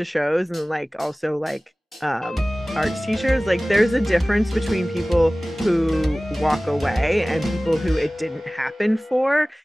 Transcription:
0.54 closed hi-hat medium
1.00 closed hi-hat soft
1.46 closed hi-hat soft
1.92 closed hi-hat medium
2.23 2.38 C5 medium
2.37 2.76 C2 medium
2.37 2.65 C3 medium
2.37 2.65 G3 medium
2.37 2.68 D#5 medium
2.37 kick loud
2.37 ride medium
2.67 2.82 C3 medium
2.67 2.82 G3 medium
2.67 3.15 E5 medium
2.67 snare soft
2.67 ride medium
2.83 3.09 G2 medium
2.83 3.11 C3 medium
2.83 3.11 A3 medium
2.83 snare loud
2.83 ride medium
3.13 3.26 F2 medium
3.13 3.28 C3 medium
3.13 3.28 A3 medium
3.13 3.29 C5 medium
3.13 snare soft
3.13 ride medium
3.28 3.67 E2 medium
3.28 3.57 C3 medium
3.28 3.57 A3 medium
3.28 3.62 A#4 medium
3.28 kick medium
3.28 ride medium
3.59 3.74 C3 medium
3.59 3.74 A3 medium
3.59 3.75 C5 medium
3.59 snare soft
3.59 ride medium
3.74 4.14 C2 medium
3.74 4.03 C3 medium
3.74 4.03 G3 medium
3.74 4.08 A#4 medium
3.74 snare medium
3.74 ride medium
4.05 4.19 C3 medium
4.05 4.20 G3 medium
4.05 4.12 G4 medium
4.05 snare soft
4.05 ride medium
4.20 4.59 C2 medium
4.20 4.48 C3 medium
4.20 4.49 G3 medium
4.20 4.53 G4 medium
4.20 kick loud
4.20 ride medium
4.51 4.66 C3 medium
4.51 4.66 G3 medium
4.51 4.68 A#4 medium
4.51 snare soft
4.51 ride medium
4.66 4.93 G2 medium
4.66 4.94 C3 medium
4.66 4.95 A3 medium
4.66 5.93 A#4 medium
4.66 snare loud
4.66 ride medium
4.97 5.11 F2 medium
4.97 5.11 C3 medium
4.97 5.11 A3 medium
4.97 snare soft
4.97 ride medium
5.12 5.51 E2 medium
5.12 5.40 C3 medium
5.12 5.40 A3 medium
5.12 kick medium
5.12 ride medium
5.43 5.57 C3 medium
5.43 5.57 A3 medium
5.43 snare soft
5.43 ride soft
5.58 5.98 C2 medium
5.58 5.86 C3 medium
5.58 5.86 G3 medium
5.58 snare loud
5.58 ride medium
5.88 6.03 C3 medium
5.88 6.03 G3 medium
5.88 snare soft
5.88 ride soft
5.93 6.07 C5 medium
6.04 6.43 C2 medium
6.04 6.32 C3 medium
6.04 6.32 G3 medium
6.04 6.36 D#5 medium
6.04 kick loud
6.04 ride medium
6.34 6.49 C3 medium
6.34 6.49 G3 medium
6.34 6.83 E5 medium
6.34 snare soft
6.34 ride medium
6.50 6.76 G2 medium
6.50 6.78 C3 medium
6.50 6.79 A3 medium
6.50 snare medium
6.50 ride medium
6.80 6.94 F2 medium
6.80 6.96 C3 medium
6.80 6.96 A3 medium
6.80 6.98 C5 medium
6.80 snare soft
6.80 ride medium
6.96 7.35 E2 medium
6.96 7.24 C3 medium
6.96 7.24 A3 medium
6.96 7.29 A#4 medium
6.96 kick loud
6.96 ride medium
7.26 7.41 C3 medium
7.26 7.42 A3 medium
7.26 7.44 C5 medium
7.26 snare soft
7.26 ride soft
7.42 7.81 C2 medium
7.42 7.70 C3 medium
7.42 7.70 G3 medium
7.42 7.64 C5 medium
7.42 snare loud
7.42 ride medium
7.66 7.74 A#4 medium
7.72 7.87 C3 medium
7.72 7.87 G3 medium
7.72 9.24 B4 medium
7.72 snare soft
7.72 ride medium
7.88 kick medium
7.88 crash medium

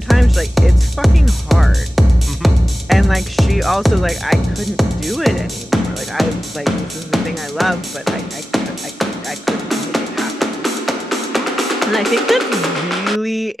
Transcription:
0.10 kick loud
0.10 closed hi-hat medium
0.22 closed hi-hat soft
0.34 open hi-hat loud
0.45 closed hi-hat soft
0.57 kick loud
0.57 closed hi-hat medium
0.69 closed hi-hat soft
0.81 open hi-hat medium
0.92 closed hi-hat soft
1.04 kick loud
1.04 closed hi-hat medium
1.16 closed hi-hat soft
1.28 open hi-hat loud
1.39 closed hi-hat soft
1.51 kick loud
1.51 closed hi-hat medium
1.63 closed hi-hat soft
1.74 open hi-hat medium
1.86 closed hi-hat soft
1.98 kick loud
1.98 closed hi-hat medium
2.10 closed hi-hat soft
2.21 open hi-hat loud
2.33 closed hi-hat soft
2.45 kick loud
2.45 closed hi-hat medium
2.57 closed hi-hat soft
2.68 open hi-hat medium
2.80 closed hi-hat soft
2.92 kick loud
2.92 closed hi-hat medium
3.03 closed hi-hat soft
3.15 open hi-hat loud
3.27 closed hi-hat soft
3.39 kick loud
3.39 closed hi-hat medium
3.50 closed hi-hat soft
3.62 open hi-hat medium
3.74 closed hi-hat soft
3.85 kick loud
3.85 closed hi-hat medium
3.97 closed hi-hat soft
4.09 open hi-hat loud
4.21 closed hi-hat soft
4.32 kick loud
4.32 closed hi-hat medium
4.44 closed hi-hat soft
4.56 open hi-hat medium
4.67 closed hi-hat soft
4.79 kick loud
4.79 closed hi-hat medium
4.91 closed hi-hat soft
5.03 open hi-hat loud
5.14 closed hi-hat soft
5.26 kick loud
5.26 closed hi-hat medium
5.38 closed hi-hat soft
5.49 open hi-hat loud
5.61 closed hi-hat soft
5.73 kick loud
5.73 snare soft
5.73 closed hi-hat medium
5.85 closed hi-hat soft
5.96 open hi-hat loud
6.08 closed hi-hat soft
6.20 kick loud
6.20 snare soft
6.20 closed hi-hat medium
6.31 closed hi-hat soft
6.43 open hi-hat medium
6.55 closed hi-hat soft
6.67 kick loud
6.67 snare medium
6.67 closed hi-hat medium
6.78 closed hi-hat soft
6.90 open hi-hat loud
7.02 closed hi-hat soft
7.14 kick loud
7.14 snare medium
7.14 closed hi-hat medium
7.25 closed hi-hat soft
7.37 open hi-hat medium
7.49 closed hi-hat soft
7.60 kick loud
7.60 snare medium
7.60 closed hi-hat medium
7.72 closed hi-hat soft
7.84 open hi-hat loud
7.95 closed hi-hat soft
8.07 kick loud
8.07 snare medium
8.07 closed hi-hat medium
8.19 closed hi-hat soft
8.31 open hi-hat medium
8.42 closed hi-hat soft
8.54 kick loud
8.54 snare medium
8.54 closed hi-hat medium
8.66 closed hi-hat soft
8.78 open hi-hat loud
8.89 closed hi-hat soft
9.01 kick loud
9.01 snare medium
9.01 closed hi-hat medium
9.13 closed hi-hat soft
9.24 open hi-hat medium
9.36 closed hi-hat soft
9.48 kick loud
9.48 snare medium
9.48 closed hi-hat medium
9.60 closed hi-hat soft
9.71 snare medium
9.71 open hi-hat loud
9.83 closed hi-hat soft
9.95 kick loud
9.95 snare medium
9.95 closed hi-hat medium
10.06 closed hi-hat soft
10.18 snare medium
10.18 open hi-hat medium
10.30 closed hi-hat soft
10.42 kick loud
10.42 snare medium
10.42 closed hi-hat medium
10.53 closed hi-hat soft
10.65 snare medium
10.65 open hi-hat loud
10.77 closed hi-hat soft
10.88 kick loud
10.88 snare medium
10.88 closed hi-hat medium
11.00 closed hi-hat soft
11.12 snare medium
11.12 open hi-hat medium
11.24 closed hi-hat soft
11.35 kick loud
11.35 snare medium
11.35 closed hi-hat medium
11.47 snare medium
11.47 closed hi-hat soft
11.59 snare loud
11.59 open hi-hat loud
11.71 snare medium
11.71 closed hi-hat soft
11.82 kick loud
11.82 snare medium
11.82 closed hi-hat medium
11.94 snare medium
11.94 closed hi-hat soft
12.06 snare loud
12.06 open hi-hat medium
12.17 snare medium
12.17 closed hi-hat soft
12.29 kick loud
12.29 snare loud
12.29 closed hi-hat medium
12.41 snare medium
12.41 closed hi-hat soft
12.53 snare loud
12.53 open hi-hat loud
12.64 snare medium
12.64 closed hi-hat soft
12.76 snare medium
12.92 snare medium
13.07 snare loud

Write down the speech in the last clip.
time, she's like it's fucking hard. hmm And like she also like I couldn't do it anymore. Like I like this is the thing I love, but like I could I I couldn't make it happen. Mhm. And I think that's really